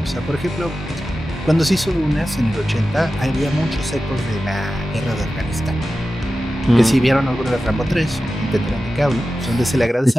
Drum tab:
CC |----------------|x---x---x---x---|x---x---x---x---|
HH |o-o-o-o-o-o-o---|----------------|----------------|
SD |----o-------o-o-|----o-------o---|----o-------o---|
FT |---------------o|----------------|----------------|
BD |o----oo--oo-----|o-o------oo---o-|o----oo---o-----|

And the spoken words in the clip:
O sea, por ejemplo, cuando se hizo Dunas en el 80, había muchos ecos de la guerra de Afganistán. Que si vieron alguna vez Rambo 3, entenderán de qué hablo, donde se le agradece